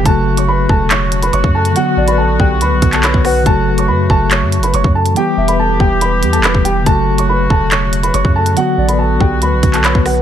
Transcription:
<<
  \new Staff \with { instrumentName = "Grand piano" } { \time 4/4 \key fis \phrygian \tempo 4 = 141 <a' a''>8. <cis'' cis'''>16 <b' b''>8 <a' a''>8 <cis'' cis'''>8. <b' b''>16 <cis'' cis'''>8 <a' a''>8 | <fis' fis''>8. <b' b''>16 <a' a''>8 <g' g''>8 <b' b''>8. <a' a''>16 <b' b''>8 <fis' fis''>8 | <a' a''>8. <cis'' cis'''>16 <b' b''>8 <a' a''>8 <cis'' cis'''>8. <b' b''>16 <cis'' cis'''>8 <a' a''>8 | <g' g''>8. <b' b''>16 <a' a''>8 <g' g''>8 <b' b''>8. <a' a''>16 <b' b''>8 <g' g''>8 |
<a' a''>8. <cis'' cis'''>16 <b' b''>8 <a' a''>8 <cis'' cis'''>8. <b' b''>16 <cis'' cis'''>8 <a' a''>8 | <fis' fis''>8. <b' b''>16 <a' a''>8 <g' g''>8 <b' b''>8. <a' a''>16 <b' b''>8 <fis' fis''>8 | }
  \new Staff \with { instrumentName = "Soft synth lead" } { \time 4/4 \key fis \phrygian r1 | r8 d''8 r2 cis''8 b'8 | r1 | r8 e''8 r2. |
r1 | r8 d''8 r2 cis''8 b'8 | }
  \new Staff \with { instrumentName = "Woodwind section" } { \time 4/4 \key fis \phrygian << { fis'1~ | fis'1~ | fis'1 | g'1 |
fis'1 | fis'1 | } \\ { <cis a>1 | <d b>1 | <cis a>1 | <e b>1 |
<cis a>1 | <d b>1 | } >> }
  \new Staff \with { instrumentName = "Tine electric piano" } { \clef bass \time 4/4 \key fis \phrygian <cis fis a fis'>1 | <d fis b fis'>2~ <d fis b fis'>8 <d fis b fis'>4. | <cis fis a fis'>1 | <e g b g'>2~ <e g b g'>8 <e g b g'>4. |
<cis fis a fis'>1 | <d fis b fis'>2~ <d fis b fis'>8 <d fis b fis'>4. | }
  \new Staff \with { instrumentName = "808-style bass" } { \clef bass \time 4/4 \key fis \phrygian fis,,4. e,,4. fis,,16 fis,8. | r8 a,,4 b,,8 d,16 b,,16 b,,8. b,,8. | fis,,4 fis,8 fis,,8. fis,16. fis,,16. fis,,16 fis,8. | r8 e,,4 e,,4 e,16. e,,16. e,,8. |
fis,,4. e,,4. fis,,16 fis,8. | r8 a,,4 b,,8 d,16 b,,16 b,,8. b,,8. | }
  \new DrumStaff \with { instrumentName = "Drums" } \drummode { \time 4/4 <hh bd>8. hh16 r8 bd8 <hc hh>8 hh16 hh16 hh16 bd8 hh16 | hh8. hh16 r8 bd8 hh8 <hh bd>16 <hc hh>16 <hc hh>16 bd16 <hho ss>8 | <hh bd>8. hh16 r8 bd8 <hc hh>8 hh16 hh16 hh16 bd8 hh16 | hh8. hh16 r8 bd8 hh8 hh16 hh16 <hc hh>16 bd16 hh8 |
<hh bd>8. hh16 r8 bd8 <hc hh>8 hh16 hh16 hh16 bd8 hh16 | hh8. hh16 r8 bd8 hh8 <hh bd>16 <hc hh>16 <hc hh>16 bd16 <hho ss>8 | }
>>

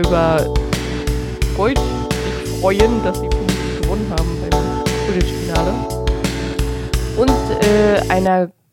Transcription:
<<
  \new Staff \with { instrumentName = "FM electric piano" } { \time 4/4 \key b \minor \tempo 4 = 87 <b d' fis' a'>4~ <b d' fis' a'>16 r4 r16 <b d' fis' a'>4 r8 | <b d' fis' a'>4~ <b d' fis' a'>16 r4 r16 <b d' fis' a'>4 r8 | <cis' e' fis' a'>4~ <cis' e' fis' a'>16 r4 r16 <cis' e' fis' a'>4 r8 | }
  \new Staff \with { instrumentName = "Fingered electric bass" } { \clef bass \time 4/4 \key b \minor b,,8 b,,8 b,,8 b,,8 b,,8 b,,8 b,,8 a,,8 | b,,8 b,,8 b,,8 b,,8 b,,8 b,,8 b,,8 a,,8 | b,,8 b,,8 b,,8 b,,8 b,,8 b,,8 b,,8 a,,8 | }
  \new DrumStaff \with { instrumentName = "Drums" } \drummode { \time 4/4 <hh bd>8 hh16 bd16 <hh sn>8 <hh bd>8 <hh bd>8 <hh bd>8 <hh sn>8 hho8 | <hh bd>8 hh16 bd16 <hh sn>8 <hh bd>8 <hh bd>8 <hh bd>8 <hh sn>8 <hho bd>8 | <hh bd>8 hh16 bd16 <hh sn>8 <hh bd>8 <hh bd>8 <hh bd>8 <hh sn>8 hho8 | }
>>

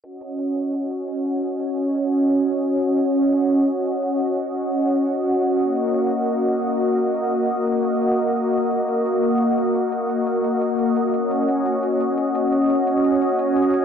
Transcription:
<<
  \new Staff \with { instrumentName = "Analog synth pad" } { \time 4/4 \key ees \minor \tempo 4 = 173 << { <ges' ees''>1~ | <ges' ees''>1~ | <ges' ees''>1~ | <ges' ees''>1~ |
<ges' ees''>1~ | <ges' ees''>1~ | <ges' ees''>1~ | <ges' ees''>1 |
<ges' ees''>1~ | <ges' ees''>1 | } \\ { des'1~ | des'1~ | des'1~ | des'1 |
bes1~ | bes1~ | bes1~ | bes1 |
des'1~ | des'1 | } >> }
  \new DrumStaff \with { instrumentName = "Drums" } \drummode { \time 4/4 hh8 hh8 hh8 hh8 hh8 hh8 hh8 hh8 | hh8 hh8 hh8 hh8 hh8 hh8 hh8 hh8 | hh8 hh8 hh8 hh8 hh8 hh8 hh8 hh8 | hh8 hh8 hh8 hh8 hh8 hh8 hh8 hh8 |
hh8 hh8 hh8 hh8 hh8 hh8 hh8 hh8 | hh8 hh8 hh8 hh8 hh8 hh8 hh8 hh8 | hh8 hh8 hh8 hh8 hh8 hh8 hh8 hh8 | hh8 hh8 hh8 hh8 hh8 hh8 hh8 hh8 |
hh8 hh8 hh8 hh8 hh8 hh8 hh8 hh8 | hh8 hh8 hh8 hh8 hh8 hh8 hh8 hh8 | }
>>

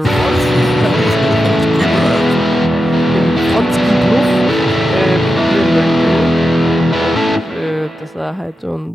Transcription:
\new Staff \with { instrumentName = "Overdriven electric guitar" } { \time 4/4 \key a \major \tempo 4 = 135 <b, fis b d'>2 <cis e a e'>2 | <e gis b e'>2.~ <e gis b e'>8 <e gis b e'>8 | <b, fis b d'>2 <cis e a e'>2 | <e gis b e'>2.~ <e gis b e'>8 <e gis b e'>8 |
<a cis' e' a'>8 r2. r8 | }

